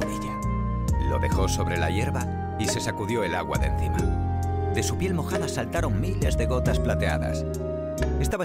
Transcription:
0.00 0.40 G#1 loud
0.00 1.29 C3 medium
0.00 1.29 G#3 medium
0.00 1.34 G#3 medium
0.00 1.29 A#3 medium
0.00 1.34 D#4 medium
0.00 1.34 G4 medium
0.00 1.34 A#4 medium
0.00 3.95 A#4 medium
0.00 1.34 C5 medium
0.00 1.15 D5 medium
0.00 0.86 C6 loud
0.00 snare loud
0.43 0.84 A#1 medium
0.43 closed hi-hat soft
0.88 1.29 E1 medium
0.88 kick loud
0.88 closed hi-hat medium
0.92 1.38 A#5 loud
1.31 2.66 F1 loud
1.31 2.47 F3 medium
1.31 6.62 F3 medium
1.31 6.62 G#3 medium
1.31 2.47 C4 medium
1.31 6.62 D#4 medium
1.31 2.48 F4 medium
1.31 2.48 G#4 medium
1.31 kick loud
1.31 closed hi-hat medium
1.35 2.49 D#5 medium
1.35 2.23 G#5 loud
1.76 closed hi-hat soft
2.21 closed hi-hat medium
2.26 2.71 G5 loud
2.63 3.51 G1 medium
2.63 3.80 F3 medium
2.63 3.80 C4 medium
2.63 3.81 G4 medium
2.63 3.82 G#4 medium
2.63 closed hi-hat medium
2.68 3.82 D#5 medium
2.68 3.60 A#5 loud
2.68 snare loud
3.09 closed hi-hat soft
3.55 3.95 E1 medium
3.55 4.04 G#5 medium
3.55 kick loud
3.55 closed hi-hat medium
3.97 5.73 F1 loud
3.97 5.13 F3 medium
3.97 5.14 C4 medium
3.97 6.63 F4 medium
3.97 5.14 G4 medium
3.97 5.15 G#4 medium
3.97 kick loud
3.97 closed hi-hat medium
4.02 5.16 F5 medium
4.02 5.34 G5 medium
4.43 closed hi-hat soft
4.88 closed hi-hat medium
5.30 6.47 F3 medium
5.30 6.47 C4 medium
5.30 6.48 G4 medium
5.30 6.48 G#4 medium
5.30 closed hi-hat medium
5.35 6.49 D#5 medium
5.35 snare loud
5.76 6.18 G1 medium
5.76 closed hi-hat soft
6.22 6.62 D2 loud
6.22 7.52 D#5 loud
6.22 kick loud
6.22 closed hi-hat medium
6.64 7.95 D#2 loud
6.64 7.80 D#3 medium
6.64 8.31 D#3 medium
6.64 7.81 B3 medium
6.64 8.31 B3 medium
6.64 8.31 C#4 medium
6.64 8.31 D#4 medium
6.64 7.81 F#4 medium
6.64 7.82 G4 medium
6.64 kick loud
6.64 closed hi-hat medium
6.69 6.74 C5 medium
6.75 7.86 C#5 medium
7.10 closed hi-hat soft
7.54 closed hi-hat medium
7.59 8.04 D#5 loud
7.97 8.31 C#2 medium
7.97 8.31 D#3 medium
7.97 8.31 B3 medium
7.97 8.31 F#4 medium
7.97 8.31 G4 medium
7.97 closed hi-hat medium
8.02 8.31 A4 medium
8.02 8.31 F#5 loud
8.02 snare loud

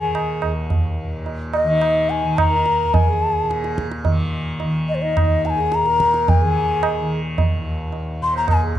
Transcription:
0.00 0.42 D#2 medium
0.00 1.03 A#2 medium
0.00 1.64 D#3 medium
0.00 0.52 G#4 medium
0.00 0.41 G#5 medium
0.15 tabla na medium
0.42 2.83 D#2 medium
0.42 tabla na medium
0.70 tabla tin medium
0.70 tabla ge medium
1.03 3.43 A#2 medium
1.26 tabla tin medium
1.53 2.11 D#5 medium
1.53 tabla na medium
1.64 2.23 D#3 medium
1.64 2.54 D#4 medium
1.81 tabla na medium
2.10 2.39 G#5 medium
2.23 4.04 D#3 medium
2.37 2.96 A#5 medium
2.37 tabla na medium
2.37 tabla ge medium
2.50 3.09 A#4 medium
2.66 tabla te medium
2.84 5.24 D#2 medium
2.94 3.78 G#5 medium
2.94 tabla tin medium
2.94 tabla ge medium
3.07 3.87 G#4 medium
3.44 5.82 A#2 medium
3.51 tabla te medium
3.64 tabla te medium
3.78 tabla ke medium
3.91 tabla te medium
4.04 4.63 D#3 medium
4.04 tabla tin medium
4.04 tabla ge medium
4.60 6.40 D#3 medium
4.60 tabla tin medium
4.89 4.96 D#5 medium
4.95 5.04 C5 medium
5.02 5.13 D#4 medium
5.02 5.47 D#5 medium
5.15 5.59 D#4 medium
5.15 tabla na medium
5.15 tabla ge medium
5.24 7.60 D#2 medium
5.45 5.51 A#5 medium
5.45 tabla te medium
5.50 5.76 G#5 medium
5.57 5.86 G#4 medium
5.72 6.30 A#5 loud
5.72 tabla te medium
5.82 8.21 A#2 medium
5.82 6.42 A#4 medium
5.82 tabla te medium
6.00 tabla ke medium
6.14 tabla te medium
6.28 7.11 G#5 medium
6.28 tabla tin medium
6.28 tabla ge medium
6.40 7.00 D#3 medium
6.40 7.20 G#4 medium
6.83 tabla na medium
7.00 8.79 D#3 medium
7.38 tabla tin medium
7.38 tabla ge medium
7.61 8.79 D#2 medium
7.92 tabla tin medium
8.21 8.79 A#2 medium
8.21 8.34 C6 medium
8.34 8.48 C5 medium
8.34 8.49 A#5 medium
8.47 8.62 A#4 medium
8.47 8.62 G#5 medium
8.47 tabla na medium
8.47 tabla ge medium
8.61 8.74 G#4 medium
8.75 tabla ge medium

